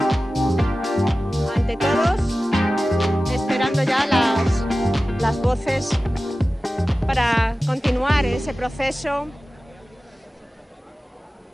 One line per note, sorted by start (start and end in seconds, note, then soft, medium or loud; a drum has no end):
0.00 0.30 G#3 medium
0.00 0.57 G#3 loud
0.00 0.57 C4 medium
0.00 0.57 D#4 medium
0.00 0.30 D#4 medium
0.00 0.30 F4 medium
0.00 0.58 G4 loud
0.00 0.30 G4 loud
0.00 tambourine medium
0.00 shaker soft
0.11 kick loud
0.11 clap loud
0.11 shaker soft
0.35 0.46 C2 medium
0.35 open hi-hat loud
0.35 tambourine medium
0.35 shaker medium
0.49 0.57 F2 medium
0.49 tambourine medium
0.49 shaker soft
0.59 0.73 A#3 loud
0.59 1.78 A#3 loud
0.59 1.78 D4 loud
0.59 0.73 D4 medium
0.59 0.73 F4 loud
0.59 1.78 F4 loud
0.59 0.73 G4 loud
0.59 1.78 G4 loud
0.59 kick loud
0.59 shaker soft
0.83 1.21 A#3 medium
0.83 1.21 D4 medium
0.83 1.22 F4 medium
0.83 1.22 G4 loud
0.83 open hi-hat loud
0.83 tambourine medium
0.83 shaker medium
0.97 1.28 G2 loud
0.97 tambourine soft
0.97 shaker soft
1.08 kick loud
1.08 clap loud
1.08 shaker soft
1.32 1.43 D2 loud
1.32 open hi-hat loud
1.32 tambourine medium
1.32 shaker medium
1.46 tambourine soft
1.46 shaker soft
1.56 1.67 G2 loud
1.56 1.70 A#3 medium
1.56 1.70 D4 medium
1.56 1.70 F4 medium
1.56 1.70 G4 loud
1.56 kick loud
1.56 tambourine soft
1.56 shaker soft
1.80 1.91 G1 loud
1.80 2.50 A#3 medium
1.80 2.51 D4 medium
1.80 2.51 F4 medium
1.80 2.51 G4 loud
1.80 muted clean electric guitar stroke soft
1.80 cross-stick medium
1.80 open hi-hat loud
1.80 tambourine medium
1.80 shaker medium
1.94 2.23 A#3 medium
1.94 2.24 D4 medium
1.94 2.24 F4 medium
1.94 2.24 G4 loud
1.94 tambourine medium
1.94 shaker soft
2.05 kick loud
2.05 clap loud
2.05 shaker soft
2.19 2.27 G1 loud
2.19 kick medium
2.19 cross-stick medium
2.29 open hi-hat loud
2.29 tambourine medium
2.29 shaker medium
2.42 tambourine medium
2.42 shaker soft
2.53 2.64 F2 loud
2.53 2.67 G#3 loud
2.53 3.71 G#3 loud
2.53 3.72 C4 medium
2.53 2.67 D#4 loud
2.53 3.72 D#4 medium
2.53 2.67 F4 loud
2.53 2.67 G4 loud
2.53 3.72 G4 loud
2.53 tambourine soft
2.53 shaker soft
2.77 3.15 G#3 loud
2.77 3.15 D#4 medium
2.77 3.15 F4 medium
2.77 3.16 G4 loud
2.77 open hi-hat loud
2.77 tambourine medium
2.77 shaker medium
2.91 3.22 F2 medium
2.91 cross-stick medium
2.91 tambourine soft
2.91 shaker soft
3.02 clap loud
3.02 tambourine soft
3.02 shaker soft
3.25 3.36 C2 loud
3.25 open hi-hat loud
3.25 tambourine loud
3.25 shaker medium
3.38 tambourine medium
3.38 shaker soft
3.49 3.63 G#3 medium
3.49 3.63 D#4 medium
3.49 3.64 F4 medium
3.49 3.64 G4 loud
3.49 snare medium
3.49 tambourine soft
3.49 shaker soft
3.64 muted fingered electric bass stroke soft
3.64 snare medium
3.74 3.85 D3 medium
3.74 muted clean electric guitar stroke soft
3.74 open hi-hat loud
3.74 tambourine medium
3.74 shaker medium
3.87 4.17 G#3 medium
3.87 4.17 D#4 medium
3.87 4.17 F4 medium
3.87 4.18 G4 loud
3.87 snare medium
3.87 tambourine medium
3.87 shaker soft
3.99 muted fingered electric bass stroke soft
3.99 snare medium
3.99 clap loud
3.99 tambourine soft
3.99 shaker soft
4.12 4.20 F2 loud
4.12 4.44 G#3 loud
4.12 4.44 C4 medium
4.12 4.44 D#4 medium
4.12 4.45 G4 loud
4.22 snare loud
4.22 open hi-hat loud
4.22 tambourine medium
4.22 shaker medium
4.36 4.44 F2 medium
4.36 snare medium
4.36 tambourine medium
4.36 shaker soft
4.46 6.36 A#3 loud
4.46 6.36 D4 medium
4.46 6.36 F4 medium
4.46 6.37 G4 loud
4.46 kick loud
4.46 tambourine soft
4.46 impact medium
4.46 shaker soft
4.70 4.90 A#3 loud
4.70 4.90 F4 loud
4.70 4.90 G4 loud
4.70 open hi-hat loud
4.70 tambourine medium
4.70 shaker medium
4.84 5.15 G2 medium
4.84 tambourine soft
4.84 shaker soft
4.95 kick loud
4.95 clap loud
4.95 shaker soft
5.08 5.19 A#3 medium
5.08 5.19 F4 medium
5.08 5.20 G4 loud
5.19 5.30 D2 loud
5.19 open hi-hat loud
5.19 tambourine medium
5.19 shaker medium
5.32 muted clean electric guitar stroke soft
5.32 tambourine medium
5.32 shaker soft
5.43 5.54 G2 loud
5.43 kick loud
5.43 tambourine soft
5.43 shaker soft
5.57 muted fingered electric bass stroke soft
5.68 5.78 G1 medium
5.68 cross-stick medium
5.68 open hi-hat loud
5.68 tambourine medium
5.68 shaker medium
5.82 tambourine medium
5.82 shaker soft
5.92 kick loud
5.92 clap loud
5.92 shaker soft
6.05 6.14 G1 medium
6.05 muted clean electric guitar stroke medium
6.05 kick medium
6.05 cross-stick medium
6.15 muted clean electric guitar stroke loud
6.15 open hi-hat loud
6.15 tambourine medium
6.15 shaker medium
6.29 muted clean electric guitar stroke soft
6.29 tambourine medium
6.29 shaker soft
6.41 6.51 F2 loud
6.41 kick loud
6.41 shaker soft
6.64 6.83 G#3 loud
6.64 6.83 D#4 loud
6.64 6.84 G4 loud
6.64 open hi-hat loud
6.64 shaker medium
6.78 7.09 F2 medium
6.78 cross-stick medium
6.78 shaker soft
6.89 kick loud
6.89 clap loud
6.89 shaker soft
7.01 7.13 G#3 medium
7.01 7.13 D#4 medium
7.01 7.13 G4 loud
7.01 kick medium
7.13 7.23 C2 loud
7.13 open hi-hat loud
7.13 shaker medium
7.26 muted clean electric guitar stroke soft
7.26 shaker soft
7.37 kick loud
7.37 shaker soft
7.51 muted fingered electric bass stroke soft
7.61 7.72 D3 medium
7.61 open hi-hat loud
7.61 shaker medium
7.75 tambourine medium
7.75 shaker soft
7.86 kick loud
7.86 clap loud
7.86 shaker soft
7.98 muted clean electric guitar stroke medium
8.09 8.32 F2 loud
8.09 8.28 G#3 medium
8.09 8.32 G#3 medium
8.09 8.28 C4 medium
8.09 8.32 D#4 medium
8.09 8.28 D#4 medium
8.09 8.32 G4 medium
8.09 8.29 G4 loud
8.09 kick loud
8.09 crash medium
8.09 impact medium